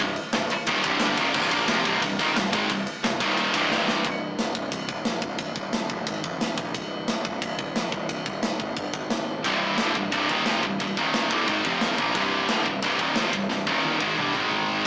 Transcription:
0.00 C1 C2 G2
0.16 ride
0.33 C1 C2 G2, snare, ride
0.50 muted picked electric bass stroke, muted distorted electric guitar stroke, ride
0.67 D#1 D#2 A#2 D#3, kick, ride
0.83 C1 C2 G2 C3, kick, ride
1.00 G1 G2 D3 G3, snare, ride
1.17 D#1 D#2 A#2 D#3, kick, ride
1.34 C1 C2 G2 C3, kick, crash
1.51 A#1 A#2 F3 A#3, kick, ride
1.68 F1 F2 C3 F3, snare, ride
1.85 C1 C2 G2 C3, kick, ride
2.02 C1 C2 G2, kick, ride
2.19 D#1 D#2 A#2 D#3, kick, ride
2.35 C1 C2 G2, snare, ride
2.53 G#1 G#2 D#3 G#3, kick, ride
2.69 C1 C2 G2, kick, ride
2.87 ride
3.03 C1 C2 G2, snare, ride
3.20 D#1 D#2 A#2 D#3, kick, ride
3.37 ride
3.53 C1 C2 G2 C3, kick, ride
3.71 snare
3.88 snare
4.05 C1, kick, ride bell
4.38 D1, snare, ride bell
4.55 C1, kick
4.72 C1, kick, ride bell
4.89 D#1, kick
5.05 F1, snare, ride bell
5.22 C1, kick
5.38 C1, kick, ride bell
5.55 D#1, kick
5.73 snare, ride bell
5.90 D1, kick
6.07 G#1, kick, ride bell
6.24 F1, kick
6.41 snare, ride bell
6.58 A#1, kick
6.75 C1, kick, ride bell
7.08 D1, snare, ride bell
7.25 C1, kick
7.42 C1, kick, ride bell
7.59 D#1, kick
7.76 F1, snare, ride bell
7.92 C1, kick
8.09 C1, kick, ride bell
8.26 D#1, kick
8.43 snare, ride bell
8.60 G#1, kick
8.77 G1, kick, ride bell
8.93 G#1, kick
9.10 snare, ride bell
9.43 C1 C2 G2 C3, kick, ride bell
9.77 D1 D2 A2 D3, snare, ride bell
9.94 C1 C2 G2, kick
10.11 C1 C2 G2 C3, kick, ride bell
10.28 D#1 D#2 A#2 D#3, kick
10.45 F1 F2 C3 F3, snare, ride bell
10.61 C1 C2 G2, kick
10.78 C1 C2 G2, kick, ride bell
10.95 D#1 D#2 A#2 D#3, kick
11.14 snare, ride bell
11.29 D1 D2 A2 D3, kick
11.46 G#1 G#2 D#3 G#3, kick, ride bell
11.63 F1 F2 C3 F3, kick
11.81 snare, ride bell
11.96 A#1 A#2 F3 A#3, kick
12.14 C1 C2 G2 C3, kick, ride bell
12.48 D1 D2 A2 D3, snare, ride bell
12.66 C1 C2 G2, kick
12.82 C1 C2 G2 C3, kick, ride bell
12.99 D#1 D#2 A#2 D#3, kick
13.15 F1 F2 C3 F3, snare, ride bell
13.33 C1 C2 G2, kick
13.50 C1 C2 G2, snare
13.67 D#1 D#2 A#2 D#3, kick
13.84 high tom
14.00 G#1 G#2 D#3 G#3, kick
14.16 G1 G2 D3 G3, mid tom
14.34 G#1 G#2 D#3 G#3, mid tom
14.51 floor tom
14.69 floor tom
14.84 A#2

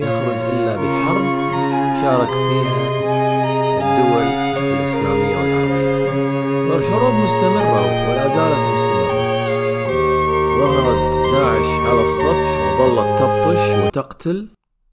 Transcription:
Already playing: F4 C#5
0.01 A#2
0.39 F4
0.77 C#3 F4 A#4 C#6
1.15 F4 G#4
1.52 C#3 A#5
1.73 G#5
1.91 F4
2.11 A#5
2.28 C3 G#4 C5 C6
2.65 G#4 D#5
3.04 C3 G#5
3.43 G#4 A#5
3.80 C#3 G#4 F5 G#5
4.18 G#4 F#5
4.56 C#3 C#5 F5
4.93 G#4 A#4
5.31 C#3 G#4
5.68 G#4 C5
6.07 C#3 C#5
6.45 G#4
6.82 A#2 C#5 A#5
7.22 G#4
7.59 A#2 D#5 G#5
7.78 G5
7.97 G#4
8.17 G#5
8.33 A#2 C#5 A#5
8.70 G#4
9.09 A#2 G5
9.48 G#4 F5
9.88 D#2 G4 C5 C#6
10.28 G4 A#4
10.64 D#2 C5 C6
10.84 A#5
11.04 G4
11.24 C6
11.40 D#2 A#4 C#6
11.80 G4 A#4
12.17 D#2 C#5 A#5
12.58 G4 A#5
12.93 G#2 G#4 C5
12.98 G#5
13.72 D#5 G5

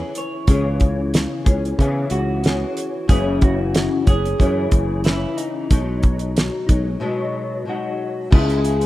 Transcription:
Already playing: E3 B3 C#4 G#4
0.15 C#5, closed hi-hat
0.47 C#2 C#3 E3 B3 C#4 G#4, kick, closed hi-hat
0.80 kick, closed hi-hat
1.14 snare, closed hi-hat
1.45 C#2 B3 C#4 G#4, kick, closed hi-hat
1.65 closed hi-hat
1.79 C#3 E3 B3 C#4 G#4, kick, closed hi-hat
2.10 C#2 F#4, closed hi-hat
2.43 E3 B3 C#4 G#4, snare, closed hi-hat
2.77 closed hi-hat
3.08 F#1 F#2 C#3 E3 B3 C#4 G#4, kick, closed hi-hat
3.41 F#4, kick, closed hi-hat
3.75 snare, closed hi-hat
4.05 F#1 B3 C#4 G#4, kick, closed hi-hat
4.10 E3
4.25 closed hi-hat
4.38 F#2 C#3 E3 B3 C#4, kick, closed hi-hat
4.71 F#1, kick, closed hi-hat
5.04 C#3 E3 B3 E4, snare, closed hi-hat
5.08 C#4
5.37 D#4, closed hi-hat
5.70 B1 B2 F#3 G#3 D#4, kick, closed hi-hat
6.03 kick, closed hi-hat
6.19 closed hi-hat
6.37 snare, closed hi-hat
6.66 B1 G#3 D#4, kick, closed hi-hat
6.71 F#3
7.00 B2 F#3 G#3 D#4
7.65 B2 F#3 G#3 F#4
7.69 D#4
8.31 C#2 C#3 G#3 B3 E4 G#4 C#5 E5 G#5, kick, crash
8.50 closed hi-hat
8.65 closed hi-hat
8.81 closed hi-hat

